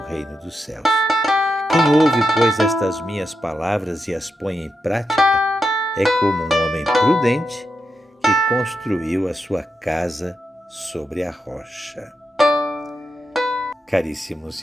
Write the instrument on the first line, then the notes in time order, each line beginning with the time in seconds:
pipa
Already playing: B2 G3 G4
0.85 A4
1.10 A4
1.24 G4 A4
1.70 A2 A4
1.79 A4
1.85 A4
1.93 A4
2.00 A4
2.06 A4
2.13 A4
2.21 A4
2.29 A4
2.37 A4
2.41 A4
2.60 E4
5.10 A4
5.18 G4
5.62 A4
6.05 B4
6.51 D5
6.86 B2 D5
6.95 B4
8.24 A4
12.39 D3 D5
13.36 B4